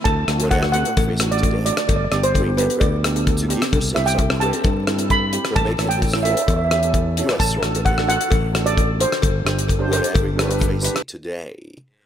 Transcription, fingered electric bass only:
\new Staff \with { instrumentName = "Fingered electric bass" } { \clef bass \time 4/4 \key d \dorian \tempo 4 = 131 d,8 d,4. a,,2 | g,,8 g,,4. d,2 | c,8 c,4. g,2 | a,,8 a,,4. e,2 |
a,,8 a,,4. a,,2 | g,,8 g,,4. g,,2 | }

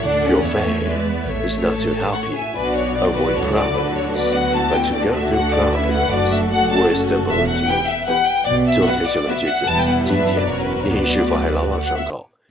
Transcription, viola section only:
\new Staff \with { instrumentName = "Viola section" } { \time 3/4 \key a \major \tempo 4 = 150 << { r2. | r2. | \key b \minor d'4 b4 e'4 | d'4 b4 e'4 |
d'4 d'4 cis'4 | d'4 d'4 cis'4 | r4 b4 b4 | r4 b4 b4 |
b4 b4 cis'4 | b4 fis8 g8 a8 b8 | } \\ { a'4 a'4 b'4 | a'2~ a'8 r8 | fis2 fis4~ | fis2 b4 |
a4 a2~ | a2 a4 | r4 e4 e4 | r4 fis4 fis4 |
g4 fis4 fis4 | fis4 r2 | } >> }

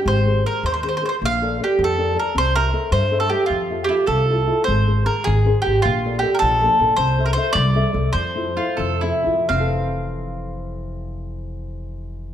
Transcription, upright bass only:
\new Staff \with { instrumentName = "Upright bass" } { \clef bass \time 6/8 \key f \major \tempo 4. = 103 aes,,4. ees,4. | bes,,4. f,4. | c,4. g,4. | f,4. c,4. |
aes,,4. aes,,4 aes,,8 | bes,,4. bes,,4 bes,,8 | c,4. c,4 c,8 | f,4. f,4 f,8 |
f,,2.~ | f,,2. | }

